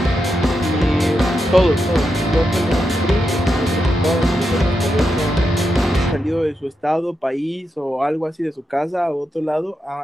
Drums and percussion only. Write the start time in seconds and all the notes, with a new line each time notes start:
0.05 kick
0.24 closed hi-hat
0.43 kick, snare
0.62 closed hi-hat
0.82 kick
1.00 closed hi-hat
1.19 kick, snare
1.38 closed hi-hat
1.58 kick
1.77 closed hi-hat
1.96 kick, snare
2.14 closed hi-hat
2.33 kick
2.52 closed hi-hat
2.72 kick, snare
2.89 closed hi-hat
3.09 kick
3.28 closed hi-hat
3.47 kick, snare
3.66 closed hi-hat
3.85 kick
4.04 closed hi-hat
4.23 kick, snare
4.41 snare, closed hi-hat
4.52 snare
4.61 kick
4.80 closed hi-hat
4.99 kick, snare
5.18 closed hi-hat
5.37 kick
5.57 closed hi-hat
5.76 kick, snare
5.95 kick, crash